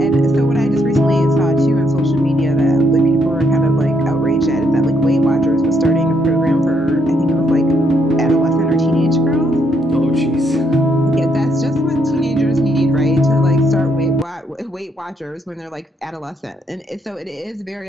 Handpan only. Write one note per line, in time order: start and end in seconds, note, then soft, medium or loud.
0.00 0.13 G#4 medium
0.13 0.79 C#3 medium
0.13 0.34 C#4 medium
0.34 0.54 G#4 medium
0.55 0.76 G#3 medium
0.76 0.96 G#4 medium
0.95 2.26 C#3 medium
0.95 1.35 E4 medium
1.37 1.58 E4 medium
1.58 1.98 C#4 medium
1.98 2.18 D#4 medium
2.17 2.39 C#4 medium
2.39 2.58 E4 medium
2.59 2.80 C#4 medium
2.80 3.00 E4 medium
2.99 3.21 C#4 medium
3.21 3.39 E4 medium
3.40 4.72 C#3 medium
3.40 3.79 E4 medium
3.81 4.02 E4 medium
4.01 4.42 C#4 medium
4.42 4.62 D#4 medium
4.62 4.84 C#4 medium
4.84 5.03 E4 medium
5.03 5.24 C#4 medium
5.23 5.43 E4 medium
5.43 5.65 C#4 medium
5.64 5.84 E4 medium
5.85 7.15 E3 medium
5.85 6.24 E4 medium
6.25 6.47 E4 medium
6.47 6.88 C#4 medium
6.88 7.07 D#4 medium
7.06 7.28 C#4 medium
7.29 7.48 E4 medium
7.48 7.69 C#4 medium
7.70 7.89 D#4 medium
7.90 8.11 C#4 medium
8.10 8.29 E4 medium
8.29 9.60 E3 medium
8.29 8.70 E4 medium
8.72 8.92 E4 medium
8.93 9.33 C#4 medium
9.33 9.52 D#4 medium
9.53 9.73 C#4 medium
9.73 9.92 E4 medium
9.92 10.14 C#4 medium
10.14 10.33 D#4 medium
10.34 10.55 C#4 medium
10.54 10.72 E4 medium
10.73 12.04 C#3 medium
10.73 11.12 E4 medium
11.13 11.35 E4 medium
11.35 11.76 C#4 medium
11.76 11.96 D#4 medium
11.96 12.17 C#4 medium
12.17 12.37 E4 medium
12.36 12.58 C#4 medium
12.57 12.77 E4 medium
12.77 12.99 C#4 medium
12.98 13.16 E4 medium
13.17 14.22 C#3 medium
13.17 13.57 E4 medium
13.58 13.80 E4 medium
13.79 14.21 C#4 medium